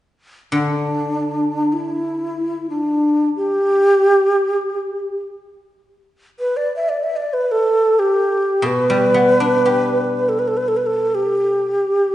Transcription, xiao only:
0.53 D4
1.73 E4
2.70 D4
3.36 G4
6.40 B4
6.57 D5
6.76 E5
6.89 D5
7.04 E5
7.16 D5
7.33 B4
7.51 A4
7.99 G4
8.66 B4
10.29 A4
10.39 B4
10.48 A4
10.57 B4
10.68 A4
10.77 B4
10.86 A4
11.15 G4

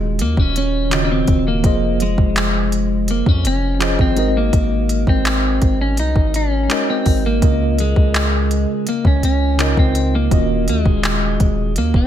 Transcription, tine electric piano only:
Already playing: D#3 C#4 F4 F#4 D#5
0.90 C#3 D#3 F4 F#4
0.94 D#5
1.62 F3 F4 G#4 C5
1.66 D#5
3.79 F3 F4 G#4 C5
3.83 D#5
4.15 G#3 D#4 F#4 A#4
4.19 D#5
6.68 G#3 D#4 F#4 A#4 D#5
7.40 C#3 C#4 F4 A#4
7.45 D#5
9.57 C#3 D#4 F4 A#4
9.61 D#5
10.30 D#3 C#4 F4 F#4
10.34 D#5

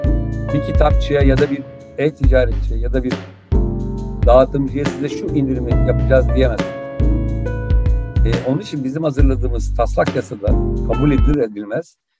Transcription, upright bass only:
0.04 A1
1.21 B1
2.24 G1
3.52 G1
4.68 A1
5.28 C2
5.72 B1
7.00 A1
8.17 B1
9.19 G1
10.48 G1

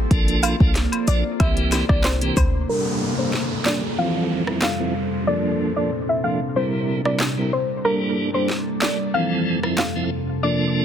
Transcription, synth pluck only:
0.43 F5
1.08 D5
1.40 E5
1.89 D5
2.04 C5
2.37 C5
2.69 A#4
3.19 C5
3.66 D5
3.98 F5
4.63 F5
5.27 D5
5.76 D5
6.09 E5
6.24 F5
6.56 C5
7.05 D5
7.53 C5
7.85 A#4
8.34 C5
8.82 D5
9.14 F5
9.79 F5
10.43 D5

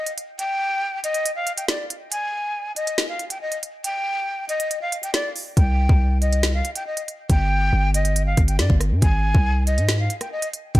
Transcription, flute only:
Already playing: D#5
0.39 G5
1.04 D#5
1.36 F5
1.57 G5
1.69 D5
2.11 G#5
2.76 D#5
3.09 F5
3.30 G5
3.41 D#5
3.85 G5
4.49 D#5
4.82 F5
5.03 G5
5.14 D5
5.57 G5
6.21 D#5
6.54 F5
6.76 G5
6.87 D#5
7.30 G5
7.95 D#5
8.26 F5
8.48 G5
8.59 D5
9.02 G#5
9.67 D#5
9.99 F5
10.21 G5
10.32 D#5
10.75 G5

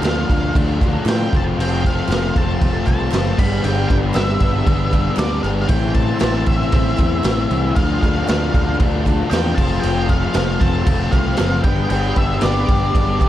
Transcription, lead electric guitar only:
0.08 F5
1.09 G5
1.36 A5
1.62 G5
1.87 F5
2.11 F5
2.37 A5
2.87 A5
3.39 B5
3.65 G5
3.89 G5
4.15 E5
5.19 D5
5.43 F5
5.62 F5
5.69 G5
5.95 A5
6.47 E5
7.76 F5
8.01 F5
8.29 F5
9.30 G5
9.55 A5
9.80 G5
10.10 F5
10.37 F5
10.60 A5
11.12 F5
11.64 G5
11.90 G5
12.17 E5
12.43 D5

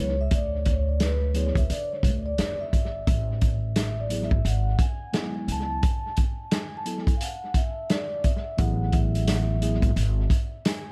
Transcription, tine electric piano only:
Already playing: F#3 B3 E4 B4
1.34 F#3 B3 E4 G#4
4.10 F#3 B3 E4 G#4
5.13 F#3 G#3 B3 E4
6.85 F#3 B3 E4 A4
8.58 F#3 B3 E4 G#4
9.61 F#3 B3 E4 G#4

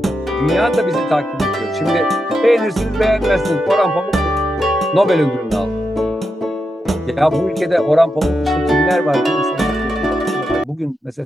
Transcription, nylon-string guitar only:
0.04 C3
0.49 C4 D4 E4
0.93 C4 D4 E4
1.40 G3
1.84 C4 D4 E4
2.29 C4 D4 E4
2.76 G3
3.21 G4 A4 B4
3.66 G4 A4 B4
4.13 D3
4.58 G4 A4 B4
5.04 G4 A4 B4
5.51 A3
5.96 E4 A4 C#5
6.41 E4 A4 C#5
6.85 E3
7.31 E4 A4 C#5
7.78 E4 A4 C#5
8.23 D3
8.68 D4 E4 F#4
9.14 D4 E4 F#4
9.59 A3
10.02 D4 E4 F#4
10.49 D4 E4 F#4

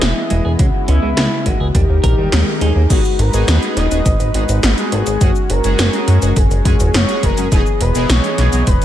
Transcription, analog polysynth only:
2.90 B3 D#4 F#4 G#4
3.33 B3 D#4 F#4 G#4
3.91 B3 D#4 F#4 G#4
4.35 B3 D#4 F#4 G#4
4.78 B3 D#4 F#4 G#4
5.21 G#3 C#4 F#4 G#4
5.65 G#3 C#4 F#4 G#4
6.22 G#3 C#4 F#4 G#4
6.66 G#3 C#4 F#4 G#4
7.09 G#3 C#4 F#4 G#4
7.52 B3 D#4 E4 G#4
7.95 B3 D#4 E4 G#4
8.53 B3 D#4 E4 G#4

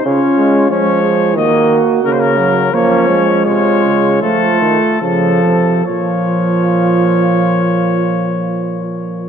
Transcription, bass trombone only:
0.06 C#3
0.38 G#3
0.70 F3
1.36 D#3
2.04 C#3
2.74 F3
3.46 C3
3.83 C#3
4.22 F3
4.61 D#3
5.02 C#3
5.44 C3
5.87 A#2

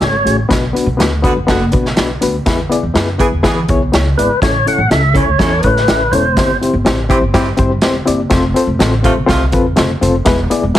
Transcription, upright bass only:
0.01 G#1
0.25 A1
0.50 B1
0.86 B1
0.99 D2
1.36 F#2
1.48 F#1
1.74 B2
1.98 B1
2.23 D2
2.46 E2
2.83 E2
2.95 F#2
3.32 E2
3.44 E3
3.69 B1
3.94 C#2
4.18 G#1
4.42 A1
4.78 A1
4.90 C#2
5.26 D2
5.39 E2
5.63 A2
5.87 A1
6.11 E1
6.36 G1
6.73 G1
6.85 A1
7.21 G1
7.34 G2
7.59 G2
7.82 E1
8.07 F#1
8.31 F1
8.67 F1
8.79 A1
9.17 B1
9.29 C2
9.53 F2
9.78 F1
10.02 F1
10.26 E1
10.63 E1

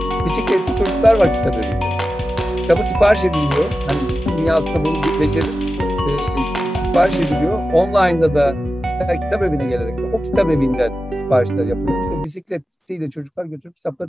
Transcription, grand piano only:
Already playing: F#3 C#4 A#4
0.67 F#5
0.86 D5
1.05 C#5
1.22 B3 F#4
1.27 D5
4.26 G3 D4
4.31 B4
5.78 F#3 C#4
5.82 A#4
6.75 F#5
6.94 D5
7.13 C#5
7.30 B3 F#4
7.34 D5
10.33 G3 D4
10.38 B4
11.85 F#3 C#4
11.90 A#4

